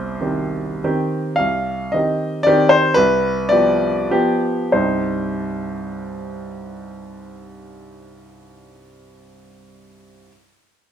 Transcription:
Already playing: C2 C5 C6
0.21 D#3 C4 G4
0.84 D#3 C4 G4
1.36 C2 F5
1.92 D#3 C4 G4 D#5
2.43 D#3 C4 G4 D5
2.69 C5
2.94 C2 B4
3.49 F3 B3 G4 D5
4.10 F3 B3 G4
4.72 C2 G2 G3 C4 D#4 G4 C5

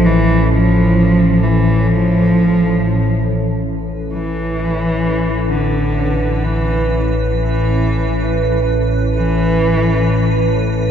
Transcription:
Already playing: A1
0.05 E3
0.51 F3
1.42 E3
1.87 F3
3.66 A1 B4
4.13 E3
5.50 D3
6.43 E3
7.33 E3
9.15 E3

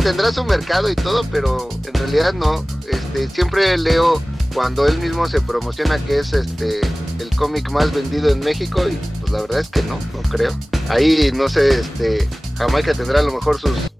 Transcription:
0.00 closed hi-hat
0.12 snare, closed hi-hat
0.24 E2, closed hi-hat
0.37 E2
0.49 A1, kick, closed hi-hat
0.61 snare, closed hi-hat
0.73 A1, closed hi-hat
0.86 closed hi-hat
0.98 A1, kick, snare, closed hi-hat
1.10 closed hi-hat
1.22 A1, closed hi-hat
1.35 closed hi-hat
1.46 A1, kick, closed hi-hat
1.59 closed hi-hat
1.70 A1, closed hi-hat
1.83 closed hi-hat
1.95 A1, kick, snare, closed hi-hat
2.08 closed hi-hat
2.20 A1, closed hi-hat
2.32 A1
2.44 C#2, kick, closed hi-hat
2.56 closed hi-hat
2.68 C#2, closed hi-hat
2.82 closed hi-hat
2.93 C#2, kick, snare, closed hi-hat
3.05 closed hi-hat
3.17 C#2, closed hi-hat
3.29 closed hi-hat
3.41 G#1, kick, closed hi-hat
3.54 closed hi-hat
3.66 G#1, closed hi-hat
3.78 closed hi-hat
3.90 C#2, kick, snare, closed hi-hat
4.02 snare, closed hi-hat
4.15 C#2, closed hi-hat
4.27 C#2
4.40 B1, kick, closed hi-hat
4.51 snare, closed hi-hat
4.64 B1, closed hi-hat
4.76 closed hi-hat
4.88 B1, kick, snare, closed hi-hat
5.01 closed hi-hat
5.12 B1, closed hi-hat
5.25 closed hi-hat
5.37 B1, kick, closed hi-hat
5.49 closed hi-hat
5.61 B1, closed hi-hat
5.73 closed hi-hat
5.85 B1, kick, snare, closed hi-hat
5.97 closed hi-hat
6.10 B1, closed hi-hat
6.22 B1, closed hi-hat
6.34 E2, kick, closed hi-hat
6.47 closed hi-hat
6.58 E2, closed hi-hat
6.71 closed hi-hat
6.83 E2, kick, snare, closed hi-hat
6.95 closed hi-hat
7.08 E2, closed hi-hat
7.19 closed hi-hat
7.32 B1, kick, closed hi-hat
7.44 closed hi-hat
7.56 B1, closed hi-hat
7.69 closed hi-hat
7.80 E2, kick, snare, closed hi-hat
7.93 snare, closed hi-hat
8.04 E2, closed hi-hat
8.17 E2
8.29 A1, kick, closed hi-hat
8.41 snare, closed hi-hat
8.54 A1, closed hi-hat
8.65 closed hi-hat
8.77 A1, kick, snare, closed hi-hat
8.91 closed hi-hat
9.02 A1, closed hi-hat
9.15 closed hi-hat
9.27 A1, kick, closed hi-hat
9.39 closed hi-hat
9.51 A1, closed hi-hat
9.64 closed hi-hat
9.75 A1, kick, snare, closed hi-hat
9.87 closed hi-hat
10.00 A1, closed hi-hat
10.12 A1
10.24 C#2, kick, closed hi-hat
10.37 closed hi-hat
10.49 C#2, closed hi-hat
10.61 closed hi-hat
10.73 C#2, kick, snare, closed hi-hat
10.86 closed hi-hat
10.98 C#2, closed hi-hat
11.10 closed hi-hat
11.22 G#1, kick, closed hi-hat
11.34 closed hi-hat
11.47 G#1, closed hi-hat
11.59 closed hi-hat
11.70 C#2, kick, snare, closed hi-hat
11.83 snare, closed hi-hat
11.95 C#2, closed hi-hat
12.07 C#2
12.20 B1, kick, closed hi-hat
12.31 snare, closed hi-hat
12.44 B1, closed hi-hat
12.56 closed hi-hat
12.68 B1, kick, snare, closed hi-hat
12.81 closed hi-hat
12.93 B1, closed hi-hat
13.05 closed hi-hat
13.17 B1, kick, closed hi-hat
13.29 closed hi-hat
13.42 B1, closed hi-hat
13.53 closed hi-hat
13.66 B1, kick, snare, closed hi-hat, high tom
13.78 closed hi-hat, high tom

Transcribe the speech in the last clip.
tendrá su mercado y todo, pero en realidad no. Este, siempre leo cuando él mismo se promociona que es este el cómic más vendido en México y pues la verdad es que no, no creo. Ahí no sé, este Jamaica tendrá a lo mejor sus